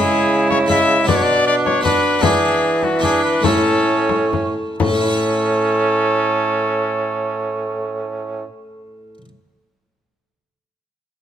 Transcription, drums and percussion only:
0.51 frame drum
0.70 frame drum
1.08 frame drum
1.66 frame drum
1.86 frame drum
2.23 frame drum
2.83 frame drum
3.03 frame drum
3.44 frame drum
4.09 frame drum
4.33 frame drum
4.80 frame drum

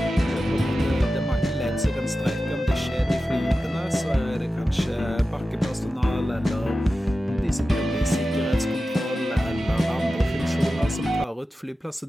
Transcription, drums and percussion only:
0.16 kick, snare, tambourine
0.28 snare
0.36 tambourine
0.48 high tom
0.58 mid tom, tambourine
0.79 floor tom, tambourine
0.90 floor tom
1.00 kick, crash
1.32 kick
1.42 snare, open hi-hat
1.84 kick, open hi-hat
2.26 snare, open hi-hat
2.67 kick, open hi-hat
2.99 kick
3.09 snare, open hi-hat
3.51 kick, open hi-hat
3.93 snare, open hi-hat
4.14 kick
4.35 open hi-hat
4.67 kick
4.78 snare, open hi-hat
5.19 kick, open hi-hat
5.61 snare, open hi-hat
6.03 kick, open hi-hat
6.45 snare, open hi-hat
6.86 kick, open hi-hat
7.07 kick
7.28 high tom
7.38 kick
7.49 kick
7.59 floor tom
7.70 kick, crash, tambourine
7.91 tambourine
8.01 kick
8.10 snare, open hi-hat, tambourine
8.31 tambourine
8.53 kick, open hi-hat, tambourine
8.74 tambourine
8.95 snare, open hi-hat, tambourine
9.16 tambourine
9.36 kick, open hi-hat, tambourine
9.58 tambourine
9.68 kick
9.78 snare, open hi-hat, tambourine
9.99 tambourine
10.19 kick, open hi-hat, tambourine
10.40 tambourine
10.60 snare, open hi-hat, tambourine
10.82 kick, tambourine
11.02 open hi-hat, tambourine

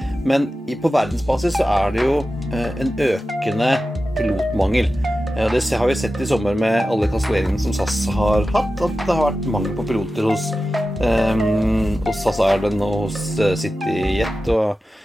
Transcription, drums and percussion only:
0.01 kick, closed hi-hat
1.11 kick, closed hi-hat, crash
1.33 kick, closed hi-hat
1.44 closed hi-hat
1.54 closed hi-hat
1.76 cross-stick, closed hi-hat
1.98 clap, closed hi-hat
2.20 closed hi-hat
2.42 closed hi-hat
2.64 cross-stick, closed hi-hat
2.86 closed hi-hat
3.08 closed hi-hat
3.19 closed hi-hat
3.30 closed hi-hat
3.52 cross-stick, closed hi-hat
3.73 clap, closed hi-hat
3.95 kick, closed hi-hat
4.17 closed hi-hat
4.29 cross-stick
4.39 closed hi-hat
4.61 kick, closed hi-hat
4.83 kick, closed hi-hat
4.94 closed hi-hat
5.05 closed hi-hat
5.27 cross-stick, closed hi-hat
5.49 clap, closed hi-hat
5.70 closed hi-hat
5.92 closed hi-hat
6.14 cross-stick, closed hi-hat
6.36 closed hi-hat
6.58 closed hi-hat
6.80 closed hi-hat
7.02 kick, cross-stick, open hi-hat
7.24 clap, closed hi-hat
7.46 kick, closed hi-hat
7.68 closed hi-hat
7.79 cross-stick
7.90 closed hi-hat
7.97 closed hi-hat
8.04 closed hi-hat
8.12 kick, closed hi-hat
8.33 kick, closed hi-hat
8.44 closed hi-hat
8.55 closed hi-hat
8.77 cross-stick, closed hi-hat
8.99 clap, closed hi-hat
9.21 closed hi-hat
9.43 closed hi-hat
9.65 cross-stick, closed hi-hat
9.87 closed hi-hat
10.09 closed hi-hat
10.20 closed hi-hat
10.30 closed hi-hat
10.52 cross-stick, closed hi-hat
10.74 clap, closed hi-hat
10.96 kick, closed hi-hat
11.18 closed hi-hat
11.29 cross-stick
11.40 closed hi-hat
11.62 kick, closed hi-hat
11.84 kick, closed hi-hat
11.95 closed hi-hat
12.06 closed hi-hat
12.28 cross-stick, closed hi-hat
12.49 clap, closed hi-hat
12.71 closed hi-hat
12.93 closed hi-hat
13.15 cross-stick, closed hi-hat
13.37 closed hi-hat
13.59 closed hi-hat
13.81 closed hi-hat
14.03 kick, cross-stick, open hi-hat
14.25 clap, closed hi-hat
14.46 kick, closed hi-hat

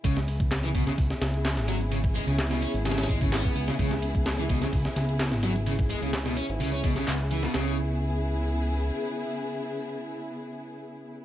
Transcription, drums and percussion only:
0.04 kick, closed hi-hat, ride
0.17 snare
0.28 closed hi-hat, ride
0.40 kick, closed hi-hat
0.51 snare, clap, closed hi-hat, ride
0.75 kick, closed hi-hat, ride
0.87 snare, closed hi-hat
0.98 kick, closed hi-hat, ride
1.10 snare
1.22 snare, closed hi-hat, ride
1.34 closed hi-hat
1.45 snare, clap, closed hi-hat, ride
1.57 snare
1.68 snare, closed hi-hat, ride
1.81 closed hi-hat
1.92 closed hi-hat, ride
2.04 kick
2.15 closed hi-hat, ride
2.28 closed hi-hat
2.38 snare, clap, closed hi-hat, ride
2.51 snare
2.62 closed hi-hat, ride
2.75 closed hi-hat
2.85 snare, closed hi-hat, ride
2.92 snare, ride
2.98 snare, ride
3.03 snare, ride
3.09 kick, closed hi-hat, ride
3.21 kick, closed hi-hat
3.32 snare, clap, closed hi-hat, ride
3.45 kick
3.56 closed hi-hat, ride
3.68 snare, closed hi-hat
3.79 kick, closed hi-hat, ride
3.91 snare
4.02 closed hi-hat, ride
4.15 kick, closed hi-hat
4.26 snare, clap, closed hi-hat, ride
4.49 kick, closed hi-hat, ride
4.62 snare, closed hi-hat
4.73 kick, closed hi-hat, ride
4.85 snare
4.96 snare, closed hi-hat, ride
5.09 closed hi-hat
5.20 snare, clap, closed hi-hat, ride
5.32 snare
5.43 snare, closed hi-hat, ride
5.56 closed hi-hat
5.66 closed hi-hat, ride
5.79 kick
5.90 closed hi-hat, ride
6.03 closed hi-hat
6.13 snare, clap, closed hi-hat, ride
6.26 snare
6.37 closed hi-hat, ride
6.50 closed hi-hat
6.60 closed hi-hat, open hi-hat
6.84 kick, closed hi-hat, ride
6.96 snare, closed hi-hat
7.07 snare, clap, closed hi-hat, ride
7.31 closed hi-hat, ride
7.43 snare, closed hi-hat
7.54 snare

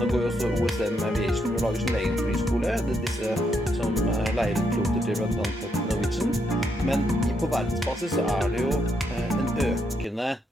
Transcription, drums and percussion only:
0.10 kick, shaker
0.40 shaker
0.56 shaker
0.69 finger snap, kick, shaker
0.86 shaker
0.98 low conga, shaker
1.15 shaker
1.29 kick, shaker
1.45 shaker
1.58 shaker
1.75 shaker
1.88 finger snap, kick, shaker
2.04 low conga, shaker
2.17 shaker
2.34 low conga, shaker
2.47 kick, open hi-hat, shaker
2.64 open hi-hat
2.78 shaker
2.94 shaker
3.07 finger snap, kick, open hi-hat, shaker
3.23 open hi-hat, shaker
3.36 low conga, shaker
3.53 open hi-hat, shaker
3.66 kick, open hi-hat, shaker
3.83 open hi-hat, low conga
3.97 shaker
4.13 shaker
4.26 finger snap, kick, open hi-hat, shaker
4.43 shaker
4.56 shaker
4.72 shaker
4.85 kick, open hi-hat, shaker
5.02 open hi-hat
5.15 shaker
5.32 shaker
5.44 finger snap, kick, open hi-hat, shaker
5.61 open hi-hat, shaker
5.74 low conga, shaker
5.91 open hi-hat, shaker
6.04 kick, open hi-hat, shaker
6.20 open hi-hat, shaker
6.34 shaker
6.50 shaker
6.63 finger snap, kick, open hi-hat, shaker
6.80 low conga, shaker
6.93 shaker
7.09 open hi-hat, low conga, shaker
7.23 kick, open hi-hat, shaker
7.39 open hi-hat
7.53 shaker
7.70 shaker
7.82 finger snap, kick, open hi-hat, shaker
7.99 open hi-hat, shaker
8.12 low conga, shaker
8.28 open hi-hat, shaker
8.42 kick, open hi-hat, shaker
8.58 open hi-hat, low conga
8.72 shaker
8.88 shaker
9.01 finger snap, kick, open hi-hat, shaker
9.18 shaker
9.31 shaker
9.48 shaker
9.60 kick, open hi-hat, shaker
9.77 open hi-hat, shaker
9.91 shaker

